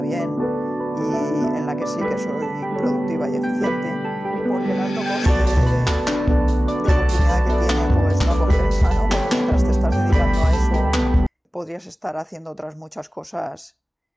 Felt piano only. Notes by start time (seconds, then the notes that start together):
Already playing: B3 F#4 A4 D5
0.37 B3 F#4 A4
0.42 B4
1.09 B3 F#4 A4
1.14 E5
1.39 B3 F#4 A4
1.44 E5
1.99 G3 G4 A4
2.04 B4
2.71 G3 G4 A4
2.76 C#5
3.61 G3 G4 A4
3.66 B4
4.33 G3 G4 A4
4.38 B4
4.63 G3 G4 A4
4.68 B4
5.24 B3 F#4 A4
5.29 D5
5.84 B3 F#4 A4
5.89 D5
6.25 B3 F#4 A4
6.30 D5
6.85 B3 F#4 A4
6.90 D5
7.47 B3 F#4 A4 E5
7.52 D5
7.69 F#5
7.89 D5
8.10 B4
8.27 B3 F#4 A4
8.32 D5
8.48 G3 G4 A4
8.53 B4
9.09 G3 G4 A4
9.14 C#5
9.50 G3 G4 A4
9.55 C#5
10.10 G3 G4 A4
10.15 D5
10.71 G3 G4 A4
10.76 B4